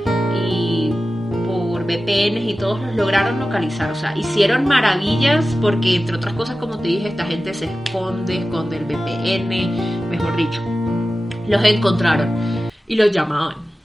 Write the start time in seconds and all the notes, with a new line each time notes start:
0.06 A#2 F3 G#3 D4 A#4
0.51 G4
0.91 G#4
1.31 F3 A#4
1.75 G#3
2.17 D4
2.58 A#2 D#4
2.99 D#4
3.18 G4
3.42 D#4
3.82 D#3 D#4
4.24 F4
4.66 G4
5.07 A#2 D#4
5.52 A#3
5.95 A#3
6.36 D#3
6.79 A#3
7.21 D#4
7.66 A#2 G4
8.09 A#3
8.29 F3 D4
8.52 D4
8.75 A#3
8.94 A#2 F4
9.39 A#3
9.58 F3 D4
9.79 G4
10.02 A#3
10.20 A#2 A#4
10.66 A#3
10.87 F3 D4
11.09 D4
11.30 A#3
11.51 A#2 F4
11.94 A#3
12.14 F3 D4
12.35 F4
12.56 A#3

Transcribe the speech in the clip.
y por VPNs y todos los lograron localizar. O sea, hicieron maravillas porque, entre otras cosas, como te dije, esta gente se esconde, esconde el VPN, mejor dicho. Los encontraron y los llamaban.